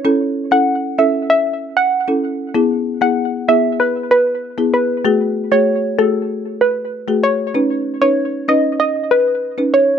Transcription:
<<
  \new Staff \with { instrumentName = "Synth pluck" } { \time 4/4 \key fis \dorian \tempo 4 = 96 r8. fis''16 r8 e''16 r16 e''16 r8 fis''16 r4 | r8. fis''16 r8 e''16 r16 b'16 r16 b'16 r8. b'16 r16 | r8. cis''16 r8 a'16 r8. b'16 r8. cis''16 r16 | r8. cis''16 r8 dis''16 r16 dis''16 r16 b'16 r8. cis''16 r16 | }
  \new Staff \with { instrumentName = "Marimba" } { \time 4/4 \key fis \dorian <cis' e' a'>16 r8 <cis' e' a'>16 r8 <cis' e' a'>16 r4. <cis' e' a'>16 r8 | <b e' gis'>16 r8 <b e' gis'>16 r8 <b e' gis'>16 r4. <b e' gis'>16 r8 | <a fis' gis'>16 r8 <a fis' gis'>16 r8 <a fis' gis'>16 r4. <a fis' gis'>16 r8 | <cis' dis' b'>16 r8 <cis' dis' b'>16 r8 <cis' dis' b'>16 r4. <cis' dis' b'>16 r8 | }
>>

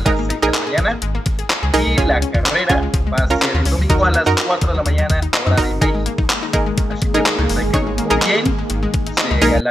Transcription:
<<
  \new Staff \with { instrumentName = "Synth pluck" } { \time 4/4 \key cis \mixolydian \tempo 4 = 125 <dis' gis' ais'>8. <dis' gis' ais'>4.~ <dis' gis' ais'>16 r4 <dis' gis' ais'>8 | <cis' eis' gis'>4~ <cis' eis' gis'>16 r16 <cis' eis' gis'>4 r16 <cis' eis' ais'>4 r16 | <dis' fis' ais'>8. <dis' fis' ais'>4.~ <dis' fis' ais'>16 r4 <dis' fis' ais'>8 | <dis' gis' ais'>4~ <dis' gis' ais'>16 r16 <dis' gis' ais'>4 r16 <dis' gis' ais'>4 r16 |
<dis' gis' cis''>8. <dis' gis' ais'>4.~ <dis' gis' ais'>16 r4 <dis' gis' ais'>8 | }
  \new Staff \with { instrumentName = "Synth arpeggio sound" } { \time 4/4 \key cis \mixolydian gis16 ais16 dis'16 gis'16 r16 gis'16 dis'16 ais16 gis16 ais16 r16 gis'16 gis''16 gis'16 dis'16 r16 | eis16 gis16 cis'16 eis'16 r16 eis'16 cis'16 gis16 eis16 gis16 r16 eis'16 eis''16 eis'16 cis'16 r16 | dis16 fis16 ais16 dis'16 r16 dis'16 ais16 fis16 dis16 fis16 r16 dis'16 dis''16 dis'16 ais16 r16 | dis16 gis16 ais16 dis'16 r16 dis'16 ais16 gis16 dis16 gis16 r16 dis'16 dis''16 dis'16 ais16 r16 |
dis16 gis16 ais16 dis'16 r16 dis'16 ais16 gis16 dis16 gis16 r16 dis'16 dis''16 dis'16 ais16 r16 | }
  \new Staff \with { instrumentName = "Analog synth pad" } { \time 4/4 \key cis \mixolydian r1 | r1 | r1 | <dis gis ais gis'>1~ |
<dis gis ais gis'>1 | }
  \new Staff \with { instrumentName = "Sub bass" } { \clef bass \time 4/4 \key cis \mixolydian gis,,8. ais,,16 r8 gis,,8 gis,,8 gis,,8 r16 cis,16 b,,16 bis,,16 | cis,8. dis,16 r8 cis,8 cis,8 cis,8 r16 dis,16 cis,16 d,16 | dis,8. fis,16 r8 dis,8 dis,8 dis,8 r16 fis,16 fis,,16 g,,16 | gis,,8. ais,,16 r8 gis,,8 gis,,8 gis,,8 r16 cis,16 fis,,16 g,,16 |
gis,,8. ais,,16 r8 gis,,8 gis,,8 gis,,8 r16 cis,16 b,,16 bis,,16 | }
  \new DrumStaff \with { instrumentName = "Drums" } \drummode { \time 4/4 <hh bd>8 hh8 <hc hh>8 <hh bd>8 hh8 <hh bd>16 hh16 <hc hh>8 hho8 | <hh bd>8 hh16 bd16 <hc hh>8 <hh bd>8 <hh bd>8 <hh bd>16 hh16 <hc hh>8 hho8 | <hh bd>8 hh8 <hc hh>8 <hh bd>8 hh16 hh16 <hh bd>16 hh16 <hc hh>8 <hho bd>8 | <hh bd>8 hh16 bd16 <hc hh>8 <hh bd>8 <hh bd>8 <hh bd>16 hh16 <hc hh>8 hho8 |
<hh bd>8 hh8 <hc hh>8 <hh bd>8 hh8 <hh bd>16 hh16 <hc hh>8 hho8 | }
>>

